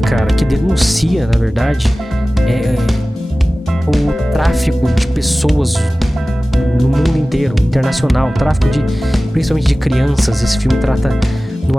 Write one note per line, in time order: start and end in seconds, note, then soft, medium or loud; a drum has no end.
0.00 0.16 G1 medium
0.00 0.26 G3 medium
0.00 0.30 B3 medium
0.00 0.27 D4 medium
0.00 0.28 E4 medium
0.00 0.28 A4 loud
0.00 0.17 A4 medium
0.00 0.16 B4 medium
0.00 0.16 E5 medium
0.00 mid tom loud
0.00 high conga medium
0.17 0.28 G#1 medium
0.17 0.28 A4 medium
0.17 0.28 B4 medium
0.17 0.28 E5 medium
0.17 floor tom loud
0.28 0.63 A1 loud
0.28 2.33 G3 medium
0.28 2.33 A3 medium
0.28 2.33 C4 medium
0.28 2.34 E4 medium
0.28 0.53 G4 medium
0.28 2.34 A4 medium
0.28 0.53 C5 medium
0.28 0.53 E5 medium
0.28 kick loud
0.28 closed hi-hat medium
0.28 muted conga medium
0.55 muted clean electric guitar stroke soft
0.55 closed hi-hat medium
0.55 muted conga medium
0.69 0.80 C2 medium
0.69 0.80 G4 medium
0.69 0.81 C5 medium
0.69 0.81 E5 medium
0.69 closed hi-hat medium
0.81 1.08 A1 loud
0.81 muted clean electric guitar stroke soft
0.81 kick loud
0.81 snare loud
0.81 clap medium
0.81 high conga medium
0.96 muted clean electric guitar stroke soft
1.06 1.33 B1 medium
1.06 open hi-hat medium
1.06 low conga medium
1.21 muted clean electric guitar stroke medium
1.21 closed hi-hat soft
1.32 1.55 C2 medium
1.32 kick loud
1.32 closed hi-hat medium
1.32 muted conga medium
1.47 muted clean electric guitar stroke soft
1.47 closed hi-hat soft
1.58 1.94 C2 medium
1.58 1.76 G4 medium
1.58 1.72 C5 medium
1.58 1.71 E5 medium
1.58 closed hi-hat medium
1.58 muted conga soft
1.73 muted clean electric guitar stroke medium
1.73 closed hi-hat medium
1.85 muted clean electric guitar stroke soft
1.85 kick loud
1.85 snare loud
1.85 clap medium
1.85 high conga medium
1.99 2.09 G4 medium
1.99 2.10 C5 medium
1.99 2.10 E5 medium
1.99 closed hi-hat soft
2.10 2.33 B1 medium
2.10 2.25 G4 medium
2.10 2.24 C5 medium
2.10 2.24 E5 medium
2.10 closed hi-hat medium
2.10 high conga medium
2.25 muted clean electric guitar stroke soft
2.25 closed hi-hat medium
2.35 2.59 A1 loud
2.35 4.40 G3 medium
2.35 4.41 A3 medium
2.35 4.41 C4 medium
2.35 4.41 E4 medium
2.35 2.61 G4 medium
2.35 2.61 C5 medium
2.35 3.65 C5 medium
2.35 2.61 E5 loud
2.35 kick loud
2.35 closed hi-hat medium
2.35 muted conga medium
2.51 closed hi-hat soft
2.63 2.85 A1 loud
2.63 muted clean electric guitar stroke soft
2.63 closed hi-hat medium
2.63 muted conga medium
2.76 2.87 G4 medium
2.76 2.88 C5 medium
2.76 2.88 E5 medium
2.76 snare soft
2.76 closed hi-hat medium
2.89 3.11 A2 medium
2.89 muted clean electric guitar stroke soft
2.89 kick loud
2.89 snare loud
2.89 clap medium
2.89 high conga medium
3.04 muted clean electric guitar stroke soft
3.15 open hi-hat medium
3.15 low conga medium
3.30 3.52 D2 medium
3.30 muted clean electric guitar stroke soft
3.30 closed hi-hat soft
3.40 kick loud
3.40 closed hi-hat medium
3.40 muted conga medium
3.40 low conga medium
3.56 muted clean electric guitar stroke soft
3.66 3.89 E2 medium
3.66 3.84 G4 medium
3.66 3.81 C5 medium
3.66 3.80 E5 loud
3.66 closed hi-hat medium
3.66 muted conga soft
3.66 low conga medium
3.81 muted clean electric guitar stroke medium
3.81 closed hi-hat soft
3.92 muted clean electric guitar stroke soft
3.92 kick loud
3.92 snare loud
3.92 clap medium
3.92 high conga medium
4.07 4.17 G4 medium
4.07 4.19 G4 medium
4.07 4.19 C5 medium
4.07 4.17 C5 medium
4.07 4.17 E5 medium
4.07 closed hi-hat soft
4.18 4.41 B1 medium
4.18 4.33 G4 medium
4.18 4.33 A4 medium
4.18 4.33 C5 medium
4.18 4.33 D5 medium
4.18 4.32 E5 medium
4.18 closed hi-hat medium
4.18 high conga medium
4.33 4.45 B4 soft
4.33 4.58 E5 medium
4.33 muted clean electric guitar stroke soft
4.33 closed hi-hat medium
4.43 4.79 C2 loud
4.43 6.48 G3 medium
4.43 6.49 B3 medium
4.43 6.49 C4 medium
4.43 6.49 E4 medium
4.43 4.69 G4 medium
4.43 4.69 B4 medium
4.43 6.50 B4 medium
4.43 4.69 E5 medium
4.43 kick loud
4.43 closed hi-hat medium
4.43 muted conga medium
4.70 muted clean electric guitar stroke soft
4.70 closed hi-hat medium
4.70 muted conga medium
4.85 4.96 E2 medium
4.85 4.95 G4 medium
4.85 4.95 B4 medium
4.85 4.96 E5 medium
4.85 snare soft
4.85 closed hi-hat medium
4.96 5.19 C2 medium
4.96 muted clean electric guitar stroke soft
4.96 kick loud
4.96 snare loud
4.96 clap medium
4.96 high conga medium
5.11 muted clean electric guitar stroke soft
5.11 closed hi-hat soft
5.23 5.45 D2 loud
5.23 open hi-hat medium
5.23 low conga medium
5.37 muted clean electric guitar stroke medium
5.37 closed hi-hat soft
5.49 5.71 E2 medium
5.49 kick loud
5.49 closed hi-hat medium
5.49 muted conga medium
5.63 muted clean electric guitar stroke soft
5.74 5.97 E2 medium
5.74 5.92 G4 medium
5.74 5.89 B4 medium
5.74 5.88 E5 medium
5.74 closed hi-hat medium
5.89 muted clean electric guitar stroke soft
5.89 closed hi-hat medium
6.01 6.23 D2 loud
6.01 muted clean electric guitar stroke soft
6.01 kick loud
6.01 snare loud
6.01 clap medium
6.01 high conga medium
6.16 6.26 G4 medium
6.16 6.27 B4 medium
6.16 6.27 E5 medium
6.16 closed hi-hat soft
6.27 6.49 B1 medium
6.27 6.41 G4 medium
6.27 6.41 B4 medium
6.27 6.40 E5 medium
6.27 closed hi-hat medium
6.27 high conga medium
6.41 muted clean electric guitar stroke soft
6.41 closed hi-hat medium
6.52 6.75 C2 loud
6.52 8.57 G3 medium
6.52 8.57 B3 medium
6.52 8.57 C4 medium
6.52 6.61 D4 medium
6.52 6.77 G4 medium
6.52 6.77 B4 medium
6.52 8.58 B4 medium
6.52 6.78 E5 medium
6.52 kick loud
6.52 closed hi-hat medium
6.52 muted conga medium
6.60 8.61 E4 medium
6.79 7.02 C2 medium
6.79 muted clean electric guitar stroke medium
6.79 closed hi-hat medium
6.79 muted conga medium
6.93 7.04 G4 medium
6.93 7.04 B4 medium
6.93 7.04 E5 medium
6.93 snare soft
6.93 closed hi-hat medium
7.05 7.27 C3 loud
7.05 muted clean electric guitar stroke soft
7.05 kick loud
7.05 snare loud
7.05 clap medium
7.05 high conga medium
7.19 muted clean electric guitar stroke soft
7.32 open hi-hat medium
7.32 low conga medium
7.45 7.56 B2 medium
7.45 muted clean electric guitar stroke medium
7.45 closed hi-hat soft
7.57 kick loud
7.57 closed hi-hat medium
7.57 muted conga soft
7.57 low conga medium
7.71 7.82 C3 loud
7.71 muted clean electric guitar stroke medium
7.71 closed hi-hat soft
7.83 8.00 G4 medium
7.83 7.98 B4 loud
7.83 7.97 E5 loud
7.83 closed hi-hat medium
7.83 muted conga soft
7.83 low conga medium
7.98 8.08 C3 medium
7.98 muted clean electric guitar stroke soft
7.98 closed hi-hat medium
8.10 8.22 G1 medium
8.10 muted clean electric guitar stroke soft
8.10 kick loud
8.10 high tom medium
8.10 high conga medium
8.24 8.34 G4 medium
8.24 8.35 B4 medium
8.24 8.35 E5 medium
8.36 8.50 G1 medium
8.36 8.49 G4 medium
8.36 8.49 B4 medium
8.36 8.49 E5 medium
8.36 mid tom loud
8.36 high conga medium
8.50 8.60 G#1 medium
8.50 muted clean electric guitar stroke soft
8.50 floor tom loud
8.61 8.96 A1 loud
8.61 10.65 G3 medium
8.61 10.66 A3 medium
8.61 10.66 C4 medium
8.61 10.66 E4 medium
8.61 8.86 G4 medium
8.61 8.69 G#4 medium
8.61 8.86 C5 medium
8.61 8.86 E5 medium
8.61 kick loud
8.61 closed hi-hat medium
8.61 muted conga medium
8.70 10.70 A4 medium
8.87 muted clean electric guitar stroke medium
8.87 closed hi-hat medium
8.87 muted conga medium
9.01 9.12 C2 medium
9.01 9.12 G4 medium
9.01 9.12 C5 medium
9.01 9.12 E5 medium
9.01 closed hi-hat soft
9.13 9.36 A1 medium
9.13 muted clean electric guitar stroke soft
9.13 kick loud
9.13 snare loud
9.13 clap loud
9.13 high conga medium
9.28 muted clean electric guitar stroke soft
9.28 closed hi-hat soft
9.40 9.66 B1 medium
9.40 open hi-hat medium
9.40 low conga medium
9.54 muted clean electric guitar stroke soft
9.54 closed hi-hat soft
9.65 9.88 C2 medium
9.65 kick loud
9.65 closed hi-hat medium
9.65 muted conga medium
9.80 muted clean electric guitar stroke soft
9.80 closed hi-hat soft
9.91 10.14 C2 loud
9.91 10.08 G4 medium
9.91 10.05 C5 loud
9.91 10.05 E5 medium
9.91 closed hi-hat medium
10.06 muted clean electric guitar stroke soft
10.06 closed hi-hat medium
10.17 10.40 B1 medium
10.17 muted clean electric guitar stroke soft
10.17 kick loud
10.17 snare loud
10.17 clap loud
10.17 high conga medium
10.31 10.42 G4 medium
10.31 10.43 C5 medium
10.31 10.43 E5 medium
10.43 10.71 G#1 loud
10.43 10.57 G4 medium
10.43 10.58 C5 medium
10.43 10.57 E5 medium
10.43 closed hi-hat medium
10.43 high conga medium
10.59 muted clean electric guitar stroke soft
10.59 closed hi-hat medium
10.69 10.92 A1 loud
10.69 11.74 G3 medium
10.69 11.74 A3 medium
10.69 11.74 C4 medium
10.69 11.74 E4 medium
10.69 10.93 G4 medium
10.69 11.74 A4 medium
10.69 10.94 C5 medium
10.69 10.94 E5 medium
10.69 kick loud
10.69 closed hi-hat medium
10.69 muted conga medium
10.85 closed hi-hat soft
10.96 11.18 A1 medium
10.96 muted clean electric guitar stroke soft
10.96 closed hi-hat medium
10.96 muted conga medium
11.10 11.20 G4 medium
11.10 11.20 C5 medium
11.10 11.21 E5 medium
11.10 closed hi-hat soft
11.21 11.44 A2 loud
11.21 muted clean electric guitar stroke soft
11.21 kick loud
11.21 snare loud
11.21 clap medium
11.21 high conga medium
11.35 muted clean electric guitar stroke soft
11.35 closed hi-hat soft
11.48 open hi-hat medium
11.48 low conga medium
11.62 11.74 E2 medium
11.62 muted clean electric guitar stroke medium
11.62 closed hi-hat soft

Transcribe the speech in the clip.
cara, que denuncia, na verdade, é, é, o tráfico de pessoas no mundo inteiro, internacional, tráfico de principalmente de crianças. Esse filme trata no